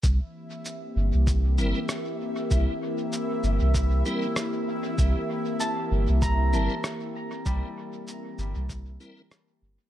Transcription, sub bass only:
X:1
M:4/4
L:1/16
Q:"Swing 16ths" 1/4=97
K:Cmix
V:1 name="Sub bass" clef=bass
C,, z4 z G,,, C,,3 G,,, z4 z | C,, z4 z G,,, C,,3 z6 | C,, z4 z G,,, C,,3 G,,, z4 z | C,, z4 z G,,, C,,3 z4 G,,, z |]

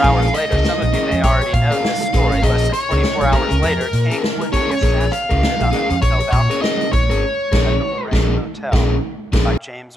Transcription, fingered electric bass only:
X:1
M:4/4
L:1/16
Q:"Swing 16ths" 1/4=100
K:Bbm
V:1 name="Fingered electric bass" clef=bass
B,,,2 z D,, z B,,, z F,, B,,, z B,, z3 B,,, A,,, | B,,,2 z D,, z B,,, z D,, F,, z B,, z4 z | B,,,2 z D,, z B,,, z F,, B,,, z B,, z3 B,,, A,,, | z2 B,,,2 z2 B,,,2 z2 B,,,2 z2 B,,,2 |]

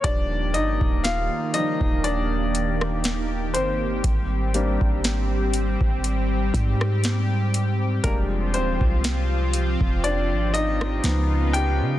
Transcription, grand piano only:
X:1
M:4/4
L:1/8
Q:"Swing 16ths" 1/4=60
K:Eb
V:1 name="Grand piano"
d [Ee] [Ff] [Ee] [Dd]3 [Cc]- | [Cc]6- [Cc] z | [B,B] [Cc]3 [Dd] [Ee]2 [Gg] |]
V:2 name="Grand piano"
[F,G,D] z2 [F,G,d] z4 | z [G,B,CD]3 z4 | [G,A,D]3 z3 [F,_CE]2 |]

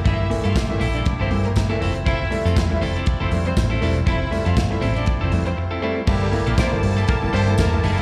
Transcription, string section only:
X:1
M:4/4
L:1/16
Q:"Swing 16ths" 1/4=120
K:Gdor
V:1 name="String section"
[Ee]2 z [Ff] z [Ee] z [Dd] z [Cc] z [B,B] z4 | [Ee]2 z [Ff] z [Ee] z [Dd] z [Cc] z [Cc] z4 | [Ee]2 z [Ff] z [Ee] z [Dd] z [Cc] z [Cc] z4 | [Aa]16 |]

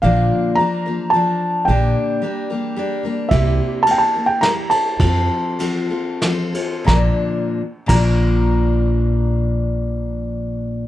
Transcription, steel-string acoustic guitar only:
X:1
M:3/4
L:1/8
Q:1/4=103
K:Bb
V:1 name="Steel-string acoustic guitar"
[B,,D,F,B,DB]2 [F,B,DB] [F,B,DB] [F,B,DB]2 | [B,,D,G,B,DB]2 [G,B,DB] [G,B,DB] [G,B,DB] [G,B,DB] | [C,G,B,=EB]2 [G,B,EB] [B,EB] [G,B,EB]2 | [F,CFA]2 [F,CFA] [CFA] [F,CFA] [CFA] |
[B,,D,F,B,DB] z2 [B,,D,F,B,DB]3- | [B,,D,F,B,DB]6 |]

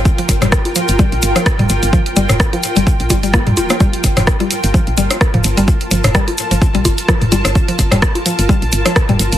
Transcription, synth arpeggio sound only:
X:1
M:4/4
L:1/16
Q:"Swing 16ths" 1/4=128
K:Gm
V:1 name="Synth arpeggio sound" clef=bass
z F, z G, z2 F, z G, z2 F, z G, z2 | F, z G, z2 F, z G, z2 G, G, B, G, z B, | G, z2 F, z G, z2 F, z G, z2 F, z G, | z2 F, z G, z2 F, z G, z2 F, z G, z |
z F, z G, z2 F, z G, z2 F, z G, z2 |]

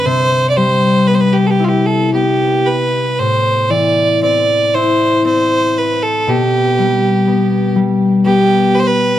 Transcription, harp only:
X:1
M:3/4
L:1/8
Q:1/4=59
K:C
V:1 name="Harp"
C, G, B, E B,2 | A,, E, C E C2 | B,, G, B, G, B,2 |]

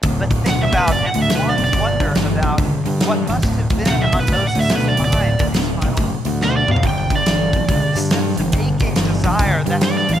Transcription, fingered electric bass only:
X:1
M:4/4
L:1/16
Q:"Swing" 1/4=141
K:D
V:1 name="Fingered electric bass" clef=bass
D,,,2 D,,,2 D,,,2 F,,, z F,,, z D,,4 F,,,2 | G,,,2 G,,,2 G,,,2 B,,, z C,, z G,,4 G,,,2 | D,,,2 D,,,2 D,,,2 F,,, z F,,, z D,,4 D,,,2- | D,,,2 D,,,2 D,,,2 F,,, z F,,, z D,,4 D,,,2 |
G,,,2 G,,,2 G,,,2 B,,, z C,, z G,,4 G,,,2- | G,,,2 G,,,2 G,,,2 B,,, z C,, z G,,4 A,,,2 |]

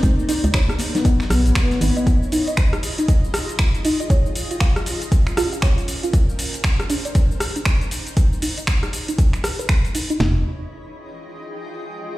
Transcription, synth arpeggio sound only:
X:1
M:4/4
L:1/16
Q:"Swing 16ths" 1/4=118
K:Fm
V:1 name="Synth arpeggio sound"
z2 E e d z2 E e z4 z E e | z2 E e c z2 E e z4 z E e | d z2 F f z4 z F f d z2 F | =d z4 z =D d c z2 D d z3 |
z2 E e d z2 E e z _c c z2 E E | E2 z12 z2 |]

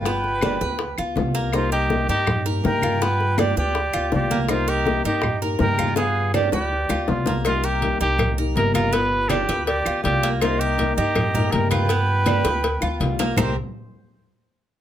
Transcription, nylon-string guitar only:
X:1
M:4/4
L:1/8
Q:1/4=162
K:Cm
V:1 name="Nylon-string guitar"
[G,=B,F]2 [G,B,F] [B,F] z [B,F] [G,B,F]2 | [C,G,B,EG]2 [C,G,B,EG] [B,EG] z [B,EG] [C,G,B,EG]2 | [G,=B,F]2 [G,B,F] [B,F] z [B,F] [G,B,F]2 | [C,G,B,EG]2 [C,G,B,EG] [B,EG] z [B,EG] [C,G,B,EG]2 |
[G,=B,F]2 [G,B,F] [B,F] z [B,F] [G,B,F]2 | [C,G,B,EG]2 [C,G,B,EG] [B,EG] z [B,EG] [C,G,B,EG]2 | [G,=B,F]2 [G,B,F] [B,F] z [B,F] [G,B,F]2 | [C,G,B,EG]2 [C,G,B,EG] [EG] z [B,EG] [C,G,B,EG]2 |
[G,F]2 [G,=B,F] [B,F] z [B,F] [G,B,F]2 | [C,G,B,EG] z6 z |]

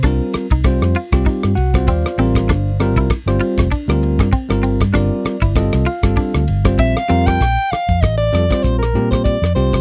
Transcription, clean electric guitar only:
X:1
M:4/4
L:1/16
Q:"Swing 16ths" 1/4=98
K:Bb
V:1 name="Clean electric guitar"
D2 z E2 z F2 E2 z2 C2 C2 | D2 z =E2 z F2 D2 z2 C2 C2 | D2 z =E2 z F2 D2 z2 C2 C2 | z16 |]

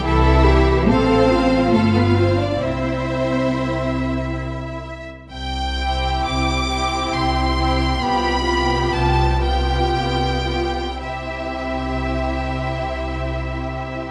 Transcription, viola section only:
X:1
M:3/4
L:1/8
Q:1/4=66
K:C
V:1 name="Viola section"
A G A F3 | E4- E z | z [CE]2 [CE]2 [CE] | [B,F] [B,F]2 [B,F]2 [B,F] |
[CE]6 |]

